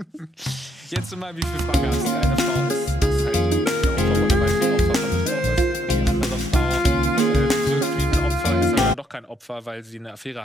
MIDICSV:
0, 0, Header, 1, 8, 480
1, 0, Start_track
1, 0, Key_signature, -5, "major"
1, 0, Tempo, 638978
1, 1307, Time_signature, 4, 2, 24, 8
1, 6719, End_track
2, 0, Start_track
2, 0, Title_t, "Alto saxophone"
2, 0, Program_c, 0, 65
2, 1074, Note_on_c, 0, 65, 73
2, 1324, Note_on_c, 0, 68, 75
2, 1335, Note_off_c, 0, 65, 0
2, 1514, Note_on_c, 0, 66, 60
2, 1526, Note_off_c, 0, 68, 0
2, 1558, Note_on_c, 0, 65, 70
2, 1569, Note_off_c, 0, 66, 0
2, 1793, Note_off_c, 0, 65, 0
2, 1796, Note_on_c, 0, 65, 76
2, 2016, Note_off_c, 0, 65, 0
2, 2027, Note_on_c, 0, 68, 77
2, 2135, Note_off_c, 0, 68, 0
2, 2267, Note_on_c, 0, 68, 96
2, 2718, Note_off_c, 0, 68, 0
2, 2746, Note_on_c, 0, 70, 93
2, 2985, Note_on_c, 0, 68, 87
2, 2996, Note_off_c, 0, 70, 0
2, 3227, Note_off_c, 0, 68, 0
2, 3232, Note_on_c, 0, 68, 98
2, 3717, Note_on_c, 0, 70, 97
2, 3728, Note_off_c, 0, 68, 0
2, 3965, Note_on_c, 0, 72, 99
2, 3977, Note_off_c, 0, 70, 0
2, 4438, Note_off_c, 0, 72, 0
2, 4923, Note_on_c, 0, 65, 106
2, 5405, Note_on_c, 0, 68, 109
2, 5416, Note_off_c, 0, 65, 0
2, 5879, Note_on_c, 0, 65, 90
2, 5890, Note_off_c, 0, 68, 0
2, 6719, Note_off_c, 0, 65, 0
2, 6719, End_track
3, 0, Start_track
3, 0, Title_t, "Clean electric guitar"
3, 0, Program_c, 1, 27
3, 1303, Note_on_c, 1, 61, 79
3, 1405, Note_off_c, 1, 61, 0
3, 1548, Note_on_c, 1, 58, 68
3, 1648, Note_off_c, 1, 58, 0
3, 2031, Note_on_c, 1, 61, 76
3, 2130, Note_off_c, 1, 61, 0
3, 2272, Note_on_c, 1, 63, 76
3, 2371, Note_off_c, 1, 63, 0
3, 2641, Note_on_c, 1, 63, 76
3, 2726, Note_off_c, 1, 63, 0
3, 2879, Note_on_c, 1, 61, 70
3, 2965, Note_off_c, 1, 61, 0
3, 3124, Note_on_c, 1, 63, 72
3, 3208, Note_off_c, 1, 63, 0
3, 3237, Note_on_c, 1, 65, 83
3, 3334, Note_off_c, 1, 65, 0
3, 3473, Note_on_c, 1, 60, 66
3, 3572, Note_off_c, 1, 60, 0
3, 3950, Note_on_c, 1, 63, 69
3, 4051, Note_off_c, 1, 63, 0
3, 4188, Note_on_c, 1, 65, 90
3, 4289, Note_off_c, 1, 65, 0
3, 4565, Note_on_c, 1, 65, 72
3, 4648, Note_off_c, 1, 65, 0
3, 4911, Note_on_c, 1, 63, 69
3, 5011, Note_off_c, 1, 63, 0
3, 5153, Note_on_c, 1, 61, 81
3, 5252, Note_off_c, 1, 61, 0
3, 5390, Note_on_c, 1, 58, 74
3, 5490, Note_off_c, 1, 58, 0
3, 5867, Note_on_c, 1, 61, 77
3, 5968, Note_off_c, 1, 61, 0
3, 6101, Note_on_c, 1, 63, 82
3, 6205, Note_off_c, 1, 63, 0
3, 6472, Note_on_c, 1, 63, 76
3, 6560, Note_off_c, 1, 63, 0
3, 6719, End_track
4, 0, Start_track
4, 0, Title_t, "FM electric piano"
4, 0, Program_c, 2, 5
4, 1300, Note_on_c, 2, 51, 61
4, 1304, Note_on_c, 2, 58, 55
4, 1304, Note_on_c, 2, 61, 62
4, 1307, Note_on_c, 2, 65, 77
4, 1434, Control_c, 2, 64, 127
4, 1474, Note_off_c, 2, 51, 0
4, 1476, Note_off_c, 2, 58, 0
4, 1476, Note_off_c, 2, 61, 0
4, 1477, Note_off_c, 2, 65, 0
4, 1537, Note_on_c, 2, 51, 62
4, 1540, Note_on_c, 2, 58, 57
4, 1542, Note_on_c, 2, 61, 54
4, 1547, Note_on_c, 2, 65, 71
4, 2204, Note_off_c, 2, 51, 0
4, 2205, Note_off_c, 2, 58, 0
4, 2206, Note_off_c, 2, 61, 0
4, 2209, Note_off_c, 2, 65, 0
4, 2501, Note_on_c, 2, 51, 59
4, 2503, Note_on_c, 2, 58, 50
4, 2506, Note_on_c, 2, 61, 53
4, 2509, Note_on_c, 2, 65, 67
4, 2972, Note_off_c, 2, 51, 0
4, 2981, Note_on_c, 2, 51, 67
4, 2982, Note_off_c, 2, 65, 0
4, 2983, Note_on_c, 2, 56, 64
4, 2986, Note_off_c, 2, 58, 0
4, 2987, Note_off_c, 2, 61, 0
4, 2989, Note_on_c, 2, 60, 65
4, 2991, Note_on_c, 2, 65, 76
4, 3000, Control_c, 2, 64, 0
4, 3124, Control_c, 2, 64, 127
4, 3377, Note_off_c, 2, 51, 0
4, 3378, Note_off_c, 2, 56, 0
4, 3381, Note_off_c, 2, 60, 0
4, 3382, Note_off_c, 2, 65, 0
4, 3459, Note_on_c, 2, 51, 61
4, 3462, Note_on_c, 2, 56, 57
4, 3465, Note_on_c, 2, 60, 54
4, 3466, Note_on_c, 2, 65, 66
4, 4125, Note_off_c, 2, 51, 0
4, 4127, Note_off_c, 2, 56, 0
4, 4128, Note_off_c, 2, 60, 0
4, 4129, Note_off_c, 2, 65, 0
4, 4419, Note_on_c, 2, 51, 63
4, 4423, Note_on_c, 2, 60, 49
4, 4424, Note_on_c, 2, 56, 55
4, 4427, Note_on_c, 2, 65, 64
4, 4917, Note_off_c, 2, 51, 0
4, 4919, Note_off_c, 2, 56, 0
4, 4919, Note_off_c, 2, 60, 0
4, 4921, Note_off_c, 2, 65, 0
4, 5137, Note_on_c, 2, 51, 69
4, 5144, Note_on_c, 2, 58, 64
4, 5145, Note_on_c, 2, 61, 65
4, 5149, Note_on_c, 2, 65, 78
4, 5158, Control_c, 2, 64, 0
4, 5312, Control_c, 2, 64, 127
4, 5313, Note_off_c, 2, 51, 0
4, 5317, Note_off_c, 2, 58, 0
4, 5317, Note_off_c, 2, 61, 0
4, 5319, Note_off_c, 2, 65, 0
4, 5378, Note_on_c, 2, 51, 66
4, 5385, Note_on_c, 2, 58, 57
4, 5390, Note_on_c, 2, 61, 53
4, 5393, Note_on_c, 2, 65, 69
4, 6045, Note_off_c, 2, 51, 0
4, 6048, Note_off_c, 2, 58, 0
4, 6050, Note_off_c, 2, 61, 0
4, 6052, Note_off_c, 2, 65, 0
4, 6346, Note_on_c, 2, 51, 59
4, 6350, Note_on_c, 2, 58, 51
4, 6352, Note_on_c, 2, 61, 52
4, 6353, Note_on_c, 2, 65, 63
4, 6583, Note_on_c, 2, 49, 86
4, 6586, Note_on_c, 2, 57, 85
4, 6587, Note_off_c, 2, 51, 0
4, 6589, Note_off_c, 2, 58, 0
4, 6589, Note_on_c, 2, 59, 85
4, 6590, Note_off_c, 2, 61, 0
4, 6591, Note_off_c, 2, 65, 0
4, 6596, Note_on_c, 2, 67, 100
4, 6597, Control_c, 2, 64, 0
4, 6719, Note_off_c, 2, 49, 0
4, 6719, Note_off_c, 2, 57, 0
4, 6719, Note_off_c, 2, 59, 0
4, 6719, Note_off_c, 2, 67, 0
4, 6719, End_track
5, 0, Start_track
5, 0, Title_t, "Fingered electric bass"
5, 0, Program_c, 3, 33
5, 1309, Note_on_c, 3, 37, 94
5, 1473, Note_off_c, 3, 37, 0
5, 1676, Note_on_c, 3, 49, 82
5, 1752, Note_off_c, 3, 49, 0
5, 1919, Note_on_c, 3, 49, 83
5, 1995, Note_off_c, 3, 49, 0
5, 2160, Note_on_c, 3, 37, 84
5, 2235, Note_off_c, 3, 37, 0
5, 2269, Note_on_c, 3, 37, 95
5, 2433, Note_off_c, 3, 37, 0
5, 2511, Note_on_c, 3, 41, 79
5, 2675, Note_off_c, 3, 41, 0
5, 2990, Note_on_c, 3, 29, 93
5, 3154, Note_off_c, 3, 29, 0
5, 3230, Note_on_c, 3, 29, 98
5, 3395, Note_off_c, 3, 29, 0
5, 3599, Note_on_c, 3, 41, 82
5, 3674, Note_off_c, 3, 41, 0
5, 3845, Note_on_c, 3, 41, 91
5, 3919, Note_off_c, 3, 41, 0
5, 4085, Note_on_c, 3, 34, 88
5, 4159, Note_off_c, 3, 34, 0
5, 4430, Note_on_c, 3, 36, 86
5, 4675, Note_off_c, 3, 36, 0
5, 4675, Note_on_c, 3, 34, 84
5, 4837, Note_off_c, 3, 34, 0
5, 4909, Note_on_c, 3, 36, 86
5, 5074, Note_off_c, 3, 36, 0
5, 5151, Note_on_c, 3, 37, 102
5, 5315, Note_off_c, 3, 37, 0
5, 5518, Note_on_c, 3, 49, 84
5, 5594, Note_off_c, 3, 49, 0
5, 5759, Note_on_c, 3, 49, 83
5, 5835, Note_off_c, 3, 49, 0
5, 5996, Note_on_c, 3, 37, 74
5, 6073, Note_off_c, 3, 37, 0
5, 6110, Note_on_c, 3, 37, 93
5, 6274, Note_off_c, 3, 37, 0
5, 6347, Note_on_c, 3, 41, 81
5, 6512, Note_off_c, 3, 41, 0
5, 6589, Note_on_c, 3, 33, 77
5, 6719, Note_off_c, 3, 33, 0
5, 6719, End_track
6, 0, Start_track
6, 0, Title_t, "Muted clean electric guitar strokes"
6, 1442, Note_on_c, 9, 29, 41
6, 1517, Note_off_c, 9, 29, 0
6, 2402, Note_on_c, 9, 29, 37
6, 2477, Note_off_c, 9, 29, 0
6, 2996, Note_on_c, 9, 29, 44
6, 3071, Note_off_c, 9, 29, 0
6, 3364, Note_on_c, 9, 29, 40
6, 3439, Note_off_c, 9, 29, 0
6, 4319, Note_on_c, 9, 29, 44
6, 4394, Note_off_c, 9, 29, 0
6, 5284, Note_on_c, 9, 29, 37
6, 5359, Note_off_c, 9, 29, 0
6, 6234, Note_on_c, 9, 29, 40
6, 6310, Note_off_c, 9, 29, 0
6, 6719, End_track
7, 0, Start_track
7, 0, Title_t, "Muted fingered electric bass strokes"
7, 1789, Note_on_c, 9, 29, 37
7, 1864, Note_off_c, 9, 29, 0
7, 3717, Note_on_c, 9, 29, 38
7, 3792, Note_off_c, 9, 29, 0
7, 5630, Note_on_c, 9, 29, 39
7, 5705, Note_off_c, 9, 29, 0
7, 6719, End_track
8, 0, Start_track
8, 0, Title_t, "Drums"
8, 348, Note_on_c, 9, 48, 45
8, 423, Note_off_c, 9, 48, 0
8, 721, Note_on_c, 9, 47, 57
8, 796, Note_off_c, 9, 47, 0
8, 1068, Note_on_c, 9, 43, 102
8, 1143, Note_off_c, 9, 43, 0
8, 1196, Note_on_c, 9, 43, 79
8, 1272, Note_off_c, 9, 43, 0
8, 1306, Note_on_c, 9, 42, 92
8, 1308, Note_on_c, 9, 36, 107
8, 1382, Note_off_c, 9, 42, 0
8, 1383, Note_off_c, 9, 36, 0
8, 1440, Note_on_c, 9, 42, 52
8, 1445, Note_on_c, 9, 38, 31
8, 1515, Note_off_c, 9, 42, 0
8, 1520, Note_off_c, 9, 38, 0
8, 1549, Note_on_c, 9, 42, 61
8, 1624, Note_off_c, 9, 42, 0
8, 1675, Note_on_c, 9, 42, 41
8, 1677, Note_on_c, 9, 36, 81
8, 1750, Note_off_c, 9, 42, 0
8, 1752, Note_off_c, 9, 36, 0
8, 1791, Note_on_c, 9, 38, 101
8, 1866, Note_off_c, 9, 38, 0
8, 1917, Note_on_c, 9, 42, 38
8, 1992, Note_off_c, 9, 42, 0
8, 2027, Note_on_c, 9, 42, 58
8, 2102, Note_off_c, 9, 42, 0
8, 2159, Note_on_c, 9, 42, 40
8, 2234, Note_off_c, 9, 42, 0
8, 2265, Note_on_c, 9, 42, 65
8, 2268, Note_on_c, 9, 36, 81
8, 2340, Note_off_c, 9, 42, 0
8, 2343, Note_off_c, 9, 36, 0
8, 2393, Note_on_c, 9, 42, 44
8, 2468, Note_off_c, 9, 42, 0
8, 2508, Note_on_c, 9, 42, 76
8, 2583, Note_off_c, 9, 42, 0
8, 2641, Note_on_c, 9, 42, 49
8, 2716, Note_off_c, 9, 42, 0
8, 2758, Note_on_c, 9, 38, 101
8, 2833, Note_off_c, 9, 38, 0
8, 2880, Note_on_c, 9, 42, 47
8, 2881, Note_on_c, 9, 36, 94
8, 2955, Note_off_c, 9, 42, 0
8, 2956, Note_off_c, 9, 36, 0
8, 2991, Note_on_c, 9, 42, 73
8, 3066, Note_off_c, 9, 42, 0
8, 3115, Note_on_c, 9, 42, 50
8, 3190, Note_off_c, 9, 42, 0
8, 3228, Note_on_c, 9, 42, 80
8, 3229, Note_on_c, 9, 36, 111
8, 3303, Note_off_c, 9, 42, 0
8, 3304, Note_off_c, 9, 36, 0
8, 3360, Note_on_c, 9, 42, 49
8, 3365, Note_on_c, 9, 38, 29
8, 3435, Note_off_c, 9, 42, 0
8, 3440, Note_off_c, 9, 38, 0
8, 3470, Note_on_c, 9, 42, 57
8, 3545, Note_off_c, 9, 42, 0
8, 3596, Note_on_c, 9, 42, 48
8, 3598, Note_on_c, 9, 36, 78
8, 3672, Note_off_c, 9, 42, 0
8, 3673, Note_off_c, 9, 36, 0
8, 3714, Note_on_c, 9, 38, 108
8, 3790, Note_off_c, 9, 38, 0
8, 3844, Note_on_c, 9, 42, 40
8, 3919, Note_off_c, 9, 42, 0
8, 3955, Note_on_c, 9, 42, 67
8, 4030, Note_off_c, 9, 42, 0
8, 4086, Note_on_c, 9, 42, 45
8, 4161, Note_off_c, 9, 42, 0
8, 4189, Note_on_c, 9, 42, 66
8, 4191, Note_on_c, 9, 36, 69
8, 4264, Note_off_c, 9, 42, 0
8, 4266, Note_off_c, 9, 36, 0
8, 4317, Note_on_c, 9, 42, 47
8, 4392, Note_off_c, 9, 42, 0
8, 4432, Note_on_c, 9, 42, 72
8, 4507, Note_off_c, 9, 42, 0
8, 4559, Note_on_c, 9, 36, 88
8, 4561, Note_on_c, 9, 42, 50
8, 4634, Note_off_c, 9, 36, 0
8, 4636, Note_off_c, 9, 42, 0
8, 4680, Note_on_c, 9, 38, 107
8, 4755, Note_off_c, 9, 38, 0
8, 4797, Note_on_c, 9, 42, 52
8, 4805, Note_on_c, 9, 38, 34
8, 4872, Note_off_c, 9, 42, 0
8, 4880, Note_off_c, 9, 38, 0
8, 4909, Note_on_c, 9, 36, 99
8, 4911, Note_on_c, 9, 42, 68
8, 4984, Note_off_c, 9, 36, 0
8, 4986, Note_off_c, 9, 42, 0
8, 5038, Note_on_c, 9, 42, 49
8, 5049, Note_on_c, 9, 38, 29
8, 5113, Note_off_c, 9, 42, 0
8, 5124, Note_off_c, 9, 38, 0
8, 5147, Note_on_c, 9, 42, 95
8, 5149, Note_on_c, 9, 36, 110
8, 5222, Note_off_c, 9, 42, 0
8, 5224, Note_off_c, 9, 36, 0
8, 5283, Note_on_c, 9, 42, 52
8, 5358, Note_off_c, 9, 42, 0
8, 5392, Note_on_c, 9, 42, 62
8, 5396, Note_on_c, 9, 38, 33
8, 5467, Note_off_c, 9, 42, 0
8, 5471, Note_off_c, 9, 38, 0
8, 5518, Note_on_c, 9, 36, 78
8, 5520, Note_on_c, 9, 42, 47
8, 5594, Note_off_c, 9, 36, 0
8, 5595, Note_off_c, 9, 42, 0
8, 5636, Note_on_c, 9, 38, 109
8, 5711, Note_off_c, 9, 38, 0
8, 5760, Note_on_c, 9, 42, 41
8, 5835, Note_off_c, 9, 42, 0
8, 5874, Note_on_c, 9, 42, 65
8, 5949, Note_off_c, 9, 42, 0
8, 6006, Note_on_c, 9, 42, 43
8, 6081, Note_off_c, 9, 42, 0
8, 6110, Note_on_c, 9, 36, 76
8, 6111, Note_on_c, 9, 42, 65
8, 6185, Note_off_c, 9, 36, 0
8, 6187, Note_off_c, 9, 42, 0
8, 6237, Note_on_c, 9, 42, 47
8, 6312, Note_off_c, 9, 42, 0
8, 6349, Note_on_c, 9, 42, 66
8, 6424, Note_off_c, 9, 42, 0
8, 6478, Note_on_c, 9, 42, 46
8, 6553, Note_off_c, 9, 42, 0
8, 6592, Note_on_c, 9, 38, 107
8, 6667, Note_off_c, 9, 38, 0
8, 6719, End_track
0, 0, End_of_file